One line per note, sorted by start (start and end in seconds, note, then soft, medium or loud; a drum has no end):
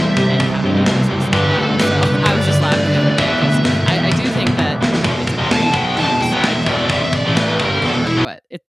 0.00 0.12 E2 medium
0.00 0.15 C3 medium
0.00 1.31 E3 medium
0.00 0.15 G3 medium
0.00 5.01 G3 medium
0.00 1.31 C4 medium
0.00 1.32 A4 medium
0.00 0.38 C5 medium
0.00 0.38 E5 loud
0.17 0.34 C3 medium
0.17 0.29 C3 medium
0.17 0.29 G3 medium
0.17 kick medium
0.17 snare soft
0.30 0.40 C3 medium
0.30 0.40 G3 medium
0.40 0.58 C2 medium
0.40 0.62 C3 medium
0.40 0.62 G3 medium
0.40 kick loud
0.40 crash medium
0.64 0.81 G2 medium
0.64 0.76 C3 medium
0.64 0.76 G3 medium
0.77 0.87 C3 medium
0.77 0.88 G3 medium
0.86 1.04 C2 medium
0.86 1.09 C3 medium
0.86 1.09 G3 medium
0.86 snare loud
0.86 crash medium
1.10 1.28 F#1 medium
1.10 1.21 C3 medium
1.10 1.21 G3 medium
1.22 1.34 C3 medium
1.22 1.33 G3 medium
1.32 1.50 G1 loud
1.32 1.55 G2 loud
1.32 3.17 D3 medium
1.32 1.55 D3 loud
1.32 1.56 G3 loud
1.32 5.01 B3 medium
1.32 5.00 G4 medium
1.32 1.55 G4 medium
1.32 1.56 B4 medium
1.32 kick loud
1.32 crash medium
1.56 1.74 D2 medium
1.56 1.67 G2 medium
1.56 1.67 D3 loud
1.56 1.78 F#4 medium
1.56 1.79 A4 medium
1.68 1.78 G2 medium
1.68 1.78 D3 medium
1.79 1.97 G1 loud
1.79 2.00 G2 medium
1.79 2.01 D3 medium
1.79 2.23 G4 medium
1.79 2.27 B4 medium
1.79 snare loud
1.79 crash medium
2.02 2.20 C2 medium
2.02 2.14 G2 medium
2.02 2.14 D3 medium
2.02 kick medium
2.15 2.24 G2 medium
2.15 2.24 D3 medium
2.25 2.60 G1 medium
2.25 2.47 G2 medium
2.25 2.47 D3 loud
2.25 3.15 B4 medium
2.25 3.15 D5 loud
2.25 kick loud
2.25 crash medium
2.49 2.61 G2 medium
2.49 2.61 D3 medium
2.61 2.72 G2 medium
2.61 2.72 D3 medium
2.61 snare soft
2.72 2.90 G1 medium
2.72 2.94 G2 medium
2.72 2.94 D3 loud
2.72 snare loud
2.72 crash medium
2.95 3.12 D2 medium
2.95 3.08 G2 medium
2.95 3.07 D3 medium
3.08 3.18 G2 medium
3.08 3.19 D3 medium
3.18 3.36 E1 loud
3.18 3.40 E2 loud
3.18 3.40 B2 loud
3.18 3.41 E3 loud
3.18 5.03 E3 medium
3.18 3.41 B4 loud
3.18 3.41 E5 loud
3.18 kick loud
3.18 crash medium
3.41 3.58 D2 loud
3.41 3.52 E2 medium
3.41 3.51 B2 loud
3.41 4.08 B4 medium
3.41 4.08 E5 loud
3.52 3.63 E2 medium
3.52 3.64 B2 medium
3.64 3.82 G1 loud
3.64 3.86 E2 medium
3.64 3.86 B2 medium
3.64 snare loud
3.64 crash medium
3.88 4.05 E2 medium
3.88 3.99 E2 medium
3.88 3.99 B2 medium
3.88 kick medium
3.88 snare soft
4.00 4.11 E2 medium
4.00 4.11 B2 medium
4.12 4.29 E1 medium
4.12 4.33 E2 medium
4.12 4.33 B2 medium
4.12 kick loud
4.12 high tom medium
4.24 snare medium
4.35 4.52 B1 medium
4.35 4.46 E2 medium
4.35 4.45 B2 medium
4.47 4.56 E2 medium
4.47 4.57 B2 medium
4.47 kick medium
4.57 4.75 E1 medium
4.57 4.78 E2 medium
4.57 4.79 B2 medium
4.57 mid tom medium
4.81 4.98 B1 medium
4.81 4.91 E2 medium
4.81 4.91 B2 medium
4.81 snare loud
4.92 5.03 E2 medium
4.92 5.03 B2 medium
4.92 snare medium
5.04 5.14 E1 medium
5.04 5.13 E2 medium
5.04 5.14 B2 loud
5.04 kick loud
5.04 crash medium
5.14 5.37 E1 medium
5.14 5.34 E2 medium
5.14 5.34 B2 medium
5.27 kick medium
5.27 crash medium
5.38 5.50 F1 medium
5.38 5.49 F2 medium
5.38 5.49 C3 medium
5.50 5.62 E1 medium
5.50 5.60 E2 medium
5.50 5.60 B2 medium
5.50 5.74 A5 medium
5.50 snare loud
5.50 crash medium
5.61 5.73 E1 medium
5.61 5.73 E2 medium
5.61 5.70 B2 medium
5.72 5.96 B1 medium
5.72 5.95 B2 medium
5.72 5.96 F#3 medium
5.72 5.96 B3 loud
5.72 kick medium
5.72 crash medium
5.76 5.98 G5 medium
5.96 6.08 E1 medium
5.96 6.07 E2 medium
5.96 6.08 B2 loud
5.96 6.21 A5 medium
5.96 crash medium
6.08 6.19 E1 medium
6.08 6.18 E2 medium
6.08 6.19 B2 medium
6.20 6.30 E1 medium
6.20 6.32 E2 medium
6.20 6.30 B2 medium
6.20 6.43 G5 medium
6.20 crash medium
6.31 6.53 B1 medium
6.31 6.53 B2 medium
6.31 6.54 F#3 medium
6.31 6.55 B3 medium
6.43 6.68 E5 medium
6.43 snare loud
6.43 crash medium
6.54 6.65 E1 medium
6.54 6.65 E2 medium
6.54 6.66 B2 medium
6.66 6.88 E1 medium
6.66 6.89 E2 medium
6.66 6.89 B2 medium
6.66 6.90 E3 loud
6.66 6.91 D5 medium
6.66 kick medium
6.66 crash medium
6.89 7.00 F1 medium
6.89 7.01 F2 loud
6.89 7.01 C3 loud
6.89 7.14 E5 medium
6.89 kick loud
6.89 crash medium
7.01 7.23 E1 medium
7.01 7.21 E2 medium
7.01 7.21 B2 medium
7.13 7.37 D5 medium
7.13 kick medium
7.13 crash medium
7.24 7.57 A1 medium
7.24 7.59 A2 medium
7.24 7.60 E3 medium
7.24 7.60 A3 medium
7.37 7.61 B4 medium
7.37 snare loud
7.37 crash medium
7.59 7.81 G1 medium
7.59 7.81 G2 medium
7.59 7.82 D3 medium
7.59 7.82 G3 loud
7.59 kick medium
7.59 crash medium
7.63 7.84 A#4 medium
7.82 7.93 E1 medium
7.82 7.94 E2 medium
7.82 7.94 B2 loud
7.82 8.06 A4 medium
7.82 crash medium
7.94 8.16 E1 medium
7.94 8.13 E2 medium
7.94 8.13 B2 medium
8.06 8.25 E4 medium
8.06 crash medium
8.17 8.25 B1 medium
8.17 8.25 B2 medium
8.17 8.25 F#3 medium
8.17 8.25 B3 loud